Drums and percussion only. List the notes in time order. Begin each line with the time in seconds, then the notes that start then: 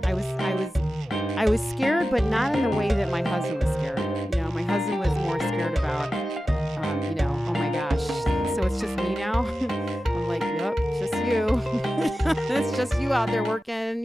0.03 bombo low, cowbell, high conga, long guiro
0.39 bombo rim, high conga, short guiro
0.57 short guiro
0.75 bombo low, cowbell, high conga, low conga, long guiro
1.11 bombo rim, high conga, short guiro
1.29 short guiro
1.47 bombo low, cowbell, high conga, long guiro
1.82 bombo rim, high conga, short guiro
2.00 high conga, short guiro
2.18 bombo low, cowbell, high conga, long guiro
2.36 bombo rim, high conga
2.54 bombo rim, low conga, low timbale, short guiro
2.72 low conga, short guiro
2.90 bombo low, cowbell, high conga, long guiro
3.25 bombo rim, high conga, short guiro
3.44 short guiro
3.61 bombo low, cowbell, high conga, low conga, long guiro
3.97 bombo rim, high conga, low timbale, short guiro
4.15 short guiro
4.33 bombo low, cowbell, high conga, long guiro
4.69 bombo rim, high conga, short guiro
4.87 short guiro
5.04 bombo low, cowbell, high conga, low conga, long guiro
5.40 bombo rim, high conga, low timbale, short guiro
5.58 short guiro
5.76 bombo low, cowbell, high conga, long guiro
6.12 bombo rim, high conga, short guiro
6.30 short guiro
6.47 bombo low, cowbell, high conga, low conga, long guiro
6.83 bombo rim, high conga, short guiro
7.02 short guiro
7.19 bombo low, cowbell, high conga, low conga, long guiro
7.55 bombo rim, high conga, short guiro
7.73 short guiro
7.91 bombo low, cowbell, high conga, low conga, high timbale, long guiro
8.09 high timbale
8.26 bombo low, bombo rim, high conga, low conga, short guiro
8.45 low timbale, short guiro
8.62 bombo low, high conga, high timbale, long guiro
8.98 bombo rim, high conga, high timbale, short guiro
9.16 high timbale, short guiro
9.34 bombo low, high conga, high timbale, long guiro
9.69 bombo rim, high conga, high timbale, short guiro
9.88 high timbale, short guiro
10.06 bombo low, high conga, high timbale, long guiro
10.41 bombo rim, high conga, high timbale, short guiro
10.59 high timbale, short guiro
10.77 bombo low, high conga, high timbale, long guiro
11.13 bombo rim, high conga, high timbale, short guiro
11.31 high timbale, short guiro
11.49 bombo low, high conga, high timbale, long guiro
11.84 bombo rim, high conga, high timbale, short guiro
12.02 high timbale, short guiro
12.20 bombo low, high conga, high timbale, long guiro
12.38 bombo rim
12.56 bombo rim, high conga, high timbale, low timbale, short guiro
12.74 high timbale, short guiro
12.92 bombo low, high conga, high timbale, long guiro
13.27 bombo rim, high conga, high timbale, short guiro
13.45 high timbale, short guiro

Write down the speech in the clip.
I was I was I was scared but not in the way that my husband was scared. You know, my husband was more scared about um, you know, oh my gosh. So it's just me now. I'm like, "Yep, it's just you. it's just you out there working.